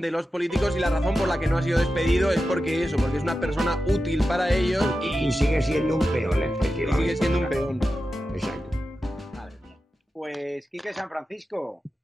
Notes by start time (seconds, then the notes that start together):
0.50 B4
0.54 C2 C3 C4 E4 G4 C5, kick, snare, closed hi-hat
0.85 A1 D4, closed hi-hat
1.02 E5
1.15 G1 C4 E4 G4 B4 C5 D5, snare, closed hi-hat
1.46 C3 E4, kick, closed hi-hat
1.76 C2 C4 E4 G4 A4 C5, kick, snare, closed hi-hat
2.06 D2 C4 A4, kick, closed hi-hat
2.22 snare
2.36 E2 C4 E4 G4 B4 C5, snare, closed hi-hat
2.68 G4, closed hi-hat
2.83 G2
2.97 G1 G2 B3 D4 G4 B4, kick, snare, closed hi-hat
3.01 G4
3.27 B3, closed hi-hat
3.43 G1 A4
3.57 B3 D4 G4 B4, snare, closed hi-hat
3.89 A1 D4, kick, closed hi-hat
4.19 B3 D4 G4 B4, kick, snare, closed hi-hat
4.34 muted upright bass stroke
4.50 B1 A3, kick, closed hi-hat
4.66 snare
4.79 D2 A3 B3 D4 G4 A4 B4, snare, closed hi-hat
4.84 B3 D5
5.11 A#1 E5, closed hi-hat
5.40 A1 A2 C4 E4 A4 C5, kick, snare, closed hi-hat
5.45 E5
5.71 E1 D4 C5, closed hi-hat
6.00 E2 C4 E4 A4 C5, snare, closed hi-hat
6.06 A4
6.31 A2 E4, kick, closed hi-hat
6.35 C5
6.60 A1 C4 E4 A4 E5, kick, snare, closed hi-hat
6.65 B4
6.92 B1 C4 A4, kick, closed hi-hat
7.07 snare
7.19 C2 C4 E4 A4 C5, snare, closed hi-hat
7.25 C5
7.53 A1 D5, closed hi-hat
7.68 G#1
7.80 G1 G2 C4 E4 G4 C5, kick, snare, closed hi-hat
7.85 C5
8.13 A3, closed hi-hat
8.29 G1
8.42 C4 D4 E4 G4 C5, snare, closed hi-hat
8.48 E4
8.72 G1 C4, kick, closed hi-hat
9.02 G1 G2 B3 D4 G4 B4, kick, snare
9.18 muted upright bass stroke, snare
9.33 B1 A3, snare
9.49 snare
9.62 D2 B3 D4 G4 A4 B4, snare
9.71 B4
9.93 B1, snare
10.08 G1, snare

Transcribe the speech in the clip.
de los políticos y la razón por la que no ha sido despedido es porque eso, porque es una persona útil para ellos. Y, sigue siendo un peón, efectivamente. sigue siendo un peón. Exacto. Madre mía. Pues, Quique San Francisco,